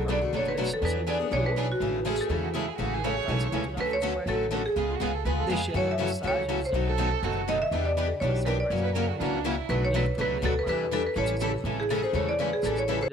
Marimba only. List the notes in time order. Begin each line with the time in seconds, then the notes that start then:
Already playing: A4
0.12 D5
0.37 C#5
0.48 B4
0.74 A4
0.85 B4
1.09 D5
1.33 C#5
1.46 B4
1.72 F#4
2.07 G#4
2.21 A4
3.81 B4
3.93 C#5
4.29 A4
4.66 G#4
5.77 C#5
5.91 E5
6.28 C#5
6.65 C5
7.49 D#5
7.62 E5
7.85 D5
8.20 C#5
8.45 A#4 B4
8.60 D5
9.70 B4
9.85 C#5
9.96 B4
10.21 B4
10.45 A4
10.59 B4
10.69 B4
10.93 A4
11.06 B4
11.18 C#5
11.80 G#4
11.91 A4
12.03 C5
12.15 C#5
12.29 D5
12.40 B4
12.53 G#4
12.66 A4
12.78 C#5
12.90 B4
13.03 C5